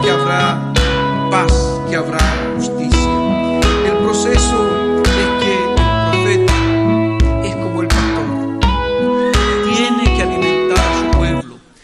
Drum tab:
CP |--x---x-|--x---x-|--x---x-|--x---x-|
BD |--o-o-o-|o-o-o-o-|o-o-o-o-|o-o-o-oo|